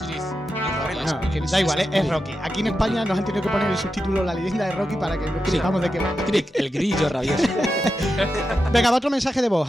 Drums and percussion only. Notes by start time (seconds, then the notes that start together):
0.12 high conga, high timbale, claves
0.30 high conga
0.49 high conga, high timbale, low timbale
0.67 high conga
0.85 high conga, low conga, high timbale, claves
1.04 high conga, low conga, high timbale
1.22 high conga, high timbale, low timbale, claves
1.42 high conga
1.60 high conga
1.77 high conga, high timbale, claves
1.95 high conga, low timbale
2.13 high timbale
2.32 high conga, high timbale
2.50 high conga, high timbale, claves
2.69 high conga, low timbale
2.87 high conga, high timbale
3.06 high conga, high timbale, claves
3.25 high conga
3.43 high conga, high timbale, low timbale
3.63 high conga
3.79 high conga, low conga, high timbale, claves
3.97 high conga, low conga, high timbale
4.16 high conga, high timbale, low timbale, claves
4.36 high conga
4.53 high conga
4.71 high conga, high timbale, claves
4.89 high conga, low timbale
5.08 high timbale
5.27 high conga, high timbale
5.45 high conga, high timbale, claves
5.63 high conga, low timbale
5.82 high conga, high timbale
6.00 high conga, high timbale, claves
6.18 high conga, high timbale, claves
6.91 high conga, high timbale, claves
7.28 high conga, high timbale, claves
7.47 high conga, low agogo
7.65 high conga, low agogo, claves
7.84 high conga, low timbale
8.02 high conga, low agogo
8.21 high conga
8.38 high conga, low agogo, claves
8.57 high conga, low timbale
8.75 high conga, low agogo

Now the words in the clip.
Chris. No es Rocky. Bueno, No, que da igual, es, es Crick. Rocky. Aquí en Crick, España nos han tenido que poner el subtítulo La leyenda de Rocky para que no- sepamos de qué va. Crick, el grillo rabioso. Venga, va otro mensaje de voz.